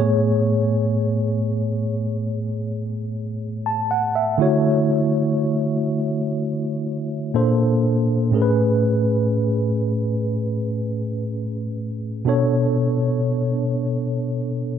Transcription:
0.00 3.85 A2 medium
0.00 3.86 A3 medium
0.00 3.86 B3 medium
0.00 3.87 G#4 medium
0.00 3.87 C#5 medium
3.66 3.89 A5 medium
3.91 4.14 F#5 medium
4.15 4.62 E5 medium
4.38 7.29 D3 medium
4.38 7.30 A3 medium
4.38 7.31 E4 medium
4.38 7.31 F#4 medium
4.42 7.32 C#5 medium
7.34 8.32 A#2 medium
7.34 8.33 A#3 medium
7.34 8.33 D4 medium
7.34 8.33 A4 medium
7.34 8.33 C5 medium
8.31 12.21 A2 medium
8.31 12.22 A3 medium
8.31 12.22 C#4 medium
8.31 12.23 G#4 medium
8.35 8.40 A#4 medium
8.42 12.27 B4 medium
12.25 14.79 B2 medium
12.25 14.79 B3 medium
12.25 14.79 D4 medium
12.25 14.79 A4 medium
12.29 14.79 C#5 medium

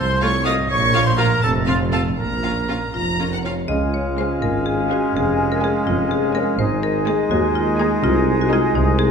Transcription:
0.00 0.58 C2 medium
0.00 0.24 C5 medium
0.00 0.21 C6 medium
0.21 0.30 A3 medium
0.21 0.30 F4 medium
0.21 0.45 C#5 medium
0.21 0.29 F5 soft
0.21 0.45 C#6 medium
0.45 0.54 A3 medium
0.45 0.54 F4 soft
0.45 0.69 D#5 medium
0.45 0.53 F5 medium
0.45 0.54 D#6 medium
0.69 1.30 A#1 medium
0.69 1.31 A#2 medium
0.69 1.06 C#5 medium
0.69 1.05 C#6 medium
0.93 1.01 A#3 medium
0.93 1.01 F4 medium
0.93 1.01 F5 medium
1.05 1.12 C5 medium
1.05 1.18 C6 medium
1.17 1.26 A#3 medium
1.17 1.26 F4 medium
1.17 1.42 A#4 medium
1.17 1.26 F5 medium
1.17 1.43 A#5 medium
1.42 2.05 F1 medium
1.42 2.05 F2 medium
1.42 1.54 A4 medium
1.42 1.50 A5 medium
1.66 1.75 C4 medium
1.66 1.75 F4 soft
1.66 1.79 F4 medium
1.66 1.74 F5 medium
1.66 1.75 F5 soft
1.92 2.00 C4 soft
1.92 2.00 F4 soft
1.92 2.03 A4 medium
1.92 2.00 F5 soft
1.92 2.00 A5 medium
2.17 2.81 A#1 medium
2.17 2.80 A#2 soft
2.17 2.92 A#4 medium
2.17 2.92 A#5 medium
2.43 2.51 C#4 soft
2.43 2.51 F4 soft
2.43 2.51 F5 soft
2.68 2.76 C#4 soft
2.68 2.77 F4 soft
2.68 2.77 F5 soft
2.93 3.56 F1 soft
2.93 3.57 F1 soft
2.93 3.56 F2 soft
2.93 3.17 F4 medium
2.93 3.29 A#5 soft
3.19 3.27 C#4 soft
3.19 3.27 F4 soft
3.19 3.43 A#4 medium
3.33 3.38 F#5 soft
3.43 3.53 C#4 soft
3.43 3.53 F4 soft
3.43 3.67 C#5 medium
3.43 3.53 F5 soft
3.68 4.27 C#2 medium
3.68 4.27 C#3 medium
3.68 6.56 G#3 medium
3.68 6.56 C#4 medium
3.68 5.11 F4 medium
3.68 3.91 D#5 medium
3.68 6.56 F5 medium
3.68 6.57 G#5 medium
3.94 4.16 C#5 medium
4.17 4.36 G#3 medium
4.17 4.36 C#4 medium
4.17 4.41 C5 medium
4.17 4.36 F5 medium
4.42 5.00 G#1 medium
4.42 5.00 G#2 medium
4.42 4.65 A#4 medium
4.66 4.89 G#4 medium
4.90 5.08 G#3 medium
4.90 5.08 C#4 medium
4.90 5.13 F#4 medium
4.90 5.09 F5 medium
5.15 5.73 F1 medium
5.15 5.73 F2 medium
5.15 6.58 C#4 medium
5.15 5.50 G#4 medium
5.52 5.63 A#4 medium
5.62 5.81 G#3 medium
5.62 5.82 C#4 medium
5.62 5.86 G#4 medium
5.62 5.81 G#5 medium
5.87 6.45 F1 medium
5.87 6.45 F2 medium
5.87 6.10 F4 medium
6.11 6.34 G#4 medium
6.35 6.54 G#3 medium
6.35 6.53 C#4 medium
6.35 6.58 A#4 medium
6.35 6.54 G#5 medium
6.59 7.17 G#1 medium
6.59 7.17 G#2 medium
6.59 9.10 G#3 medium
6.59 9.10 D#4 medium
6.59 6.82 C5 medium
6.59 9.10 D#5 medium
6.59 9.10 G#5 medium
6.83 7.06 A#4 medium
7.07 7.26 G#3 medium
7.07 7.26 D#4 medium
7.07 7.30 G#4 medium
7.07 7.26 G#5 medium
7.31 7.89 D#2 medium
7.31 7.90 D#2 medium
7.31 7.54 F#4 medium
7.55 7.78 F4 medium
7.78 7.98 G#3 medium
7.78 7.97 D#4 medium
7.78 8.02 D#4 medium
7.78 7.98 G#5 medium
8.04 8.61 C2 medium
8.04 8.62 C3 medium
8.04 8.38 F4 loud
8.41 8.52 F#4 medium
8.51 8.70 G#3 medium
8.51 8.69 D#4 medium
8.51 8.75 F4 medium
8.51 8.70 G#5 medium
8.75 9.10 C2 medium
8.75 9.10 C3 medium
8.75 8.98 D#4 medium
8.99 9.10 G#4 medium

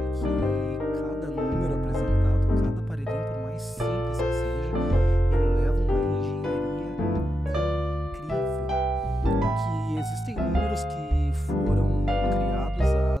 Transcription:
0.00 0.35 C2 medium
0.00 0.40 D#4 medium
0.00 0.40 G4 medium
0.00 0.37 A#4 medium
0.00 0.20 C5 medium
0.21 0.37 D#3 medium
0.21 0.38 G3 soft
0.21 0.38 A#3 soft
0.21 0.38 D4 medium
0.21 0.40 D5 medium
0.38 1.48 G1 medium
0.38 0.79 D#4 medium
0.38 1.49 G4 soft
0.38 0.81 C5 medium
0.80 1.49 D4 medium
0.80 1.36 D#4 medium
0.80 1.37 A#4 medium
1.37 2.45 C4 medium
1.37 1.93 D#4 medium
1.37 1.93 A4 medium
1.52 2.04 F1 medium
1.94 2.48 D#4 medium
1.94 3.02 A4 medium
1.94 3.02 C5 medium
2.07 2.60 F#1 medium
2.48 2.64 G3 medium
2.48 2.64 A3 soft
2.48 2.64 C4 medium
2.48 2.65 D#4 medium
2.64 3.74 A1 medium
3.06 3.76 A4 medium
3.06 3.76 C5 medium
3.06 3.75 D#5 medium
3.77 4.87 A#1 medium
3.77 4.19 F4 medium
3.77 4.19 A4 medium
3.77 4.19 D5 medium
4.19 4.93 F4 medium
4.19 4.93 A4 medium
4.19 4.76 C5 loud
4.72 4.89 F3 medium
4.72 4.89 A3 medium
4.72 4.89 C4 medium
4.72 4.90 D4 medium
4.72 4.91 D5 medium
4.90 5.99 F1 medium
4.90 5.32 C5 medium
4.94 5.32 F4 medium
4.94 6.02 A4 medium
5.32 5.88 D4 medium
5.32 6.02 F4 medium
5.32 5.84 A#4 medium
5.89 6.97 B3 medium
5.89 6.44 D4 medium
5.89 6.46 G4 medium
6.03 6.95 G1 medium
6.44 7.53 D4 medium
6.44 7.53 F4 medium
6.44 7.50 B4 loud
6.98 7.15 F#1 medium
6.98 7.15 F3 medium
6.98 7.15 A3 medium
6.98 7.15 B3 medium
6.98 7.15 E4 medium
7.15 8.07 D2 medium
7.46 7.56 C#5 medium
7.54 8.26 F4 medium
7.54 8.26 B4 medium
7.54 8.31 D5 medium
8.11 muted upright bass stroke soft
8.29 9.00 C2 medium
8.29 9.39 G4 medium
8.29 8.69 B4 medium
8.29 8.66 E5 medium
8.69 9.40 B4 medium
8.69 9.40 E5 medium
8.69 9.27 G5 loud
9.03 9.22 B1 medium
9.23 9.40 G#1 medium
9.23 9.40 E3 medium
9.23 9.41 G3 medium
9.23 9.41 A#3 medium
9.23 9.41 C#4 medium
9.23 9.41 A5 medium
9.42 10.33 A1 medium
9.42 10.36 E5 medium
9.42 10.52 G5 medium
9.42 9.94 B5 medium
9.97 10.38 F#5 medium
10.36 10.53 C#2 medium
10.36 10.53 F3 medium
10.36 10.53 G#3 soft
10.36 10.53 C4 soft
10.36 10.53 F4 medium
10.36 10.43 E5 medium
10.54 11.07 D2 medium
10.54 11.65 G#4 medium
10.54 11.64 C5 medium
10.54 11.46 F5 medium
11.11 11.63 D2 medium
11.48 12.20 F3 medium
11.48 12.20 G3 medium
11.48 12.20 B3 medium
11.48 12.20 D4 medium
11.66 12.75 G1 medium
12.08 12.77 B4 medium
12.08 12.77 D5 medium
12.08 12.83 F5 medium
12.22 12.58 F3 medium
12.22 12.58 G3 medium
12.22 12.59 B3 soft
12.22 12.59 F4 medium
12.78 13.17 C2 medium
12.78 13.17 G4 medium
12.78 13.17 A#4 medium
12.78 13.16 D#5 medium

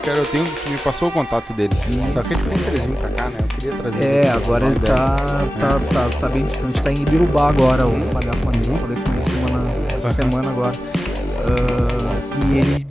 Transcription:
0.00 0.83 A#2 medium
0.00 0.83 G3 medium
0.00 0.83 D4 medium
0.00 0.85 F4 medium
0.00 0.87 G4 medium
0.00 0.87 A#4 medium
0.00 0.80 A#4 loud
0.00 0.88 D5 medium
0.00 0.87 C6 medium
0.00 kick loud
0.00 snare medium
0.00 riser medium
0.15 snare medium
0.24 snare medium
0.24 closed hi-hat medium
0.36 snare medium
0.45 kick loud
0.45 snare loud
0.57 snare medium
0.66 snare loud
0.66 closed hi-hat medium
0.78 snare loud
0.87 1.63 G4 loud
1.50 high tom medium
1.61 mid tom medium
1.71 2.12 G1 loud
1.71 12.77 D3 medium
1.71 12.77 G3 medium
1.71 12.77 A#3 medium
1.71 8.41 G4 medium
1.71 kick loud
1.71 crash loud
1.71 sub drop medium
1.82 finger snap medium
1.92 closed hi-hat medium
2.03 2.22 G3 medium
2.03 2.22 D4 medium
2.03 2.22 G4 medium
2.24 2.38 G3 medium
2.24 2.38 D4 medium
2.24 2.38 G4 loud
2.34 2.44 G1 loud
2.34 closed hi-hat medium
2.45 2.86 D2 medium
2.55 snare loud
2.76 finger snap medium
2.76 closed hi-hat medium
2.87 3.28 G1 loud
3.18 finger snap medium
3.18 closed hi-hat medium
3.39 kick loud
3.50 finger snap medium
3.60 closed hi-hat medium
3.71 3.85 G3 medium
3.71 3.85 D4 medium
3.71 3.85 G4 loud
3.92 4.00 G3 medium
3.92 4.00 D4 medium
3.92 4.00 G4 medium
4.02 closed hi-hat medium
4.23 snare loud
4.34 4.74 G1 loud
4.34 finger snap medium
4.44 closed hi-hat medium
4.76 4.95 F1 loud
4.76 kick loud
4.86 finger snap medium
4.86 closed hi-hat medium
4.97 5.05 G1 loud
4.97 finger snap medium
5.07 5.47 G1 loud
5.07 kick loud
5.18 finger snap medium
5.28 closed hi-hat medium
5.39 5.57 G3 medium
5.39 5.57 D4 medium
5.39 5.57 G4 medium
5.60 5.73 G3 loud
5.60 5.73 D4 medium
5.60 5.73 G4 loud
5.70 5.79 G1 loud
5.70 closed hi-hat medium
5.81 6.21 D2 loud
5.91 snare loud
6.12 finger snap medium
6.12 closed hi-hat medium
6.23 6.63 G1 loud
6.54 finger snap medium
6.54 closed hi-hat medium
6.75 kick loud
6.86 finger snap medium
6.96 closed hi-hat medium
7.07 7.26 G#1 loud
7.07 7.20 G3 medium
7.07 7.20 D4 medium
7.07 7.20 G4 medium
7.28 7.47 A#1 loud
7.38 closed hi-hat medium
7.49 7.89 G1 loud
7.59 snare loud
7.70 finger snap medium
7.80 closed hi-hat medium
7.91 8.31 D2 loud
8.12 kick loud
8.22 finger snap medium
8.22 closed hi-hat medium
8.33 8.41 F1 loud
8.33 finger snap medium
8.43 8.83 G1 medium
8.43 12.77 D4 medium
8.43 kick loud
8.54 finger snap medium
8.64 closed hi-hat medium
8.75 8.93 G3 medium
8.75 8.93 D4 medium
8.75 8.93 G4 medium
8.96 9.09 G3 loud
8.96 9.09 D4 medium
8.96 9.09 G4 loud
9.06 9.15 G1 loud
9.06 closed hi-hat medium
9.17 9.57 D2 loud
9.27 snare loud
9.48 finger snap medium
9.48 closed hi-hat medium
9.59 9.99 G1 loud
9.90 finger snap medium
9.90 closed hi-hat medium
10.11 kick loud
10.22 finger snap medium
10.32 closed hi-hat medium
10.43 10.56 G3 medium
10.43 10.56 D4 medium
10.43 10.56 G4 loud
10.64 10.72 G3 medium
10.64 10.72 D4 medium
10.64 10.72 G4 loud
10.74 closed hi-hat medium
10.94 snare loud
11.06 11.46 G1 loud
11.06 finger snap medium
11.15 closed hi-hat medium
11.48 11.67 F1 medium
11.48 kick loud
11.57 finger snap medium
11.57 closed hi-hat medium
11.68 11.77 G1 loud
11.68 finger snap medium
11.78 12.19 G1 medium
11.78 kick loud
11.90 finger snap medium
11.99 closed hi-hat medium
12.10 12.29 G3 medium
12.10 12.29 D4 medium
12.10 12.29 G4 medium
12.31 12.45 G3 loud
12.31 12.45 D4 medium
12.31 12.45 G4 loud
12.41 12.51 G1 loud
12.41 closed hi-hat medium
12.52 12.77 D2 loud
12.62 snare loud

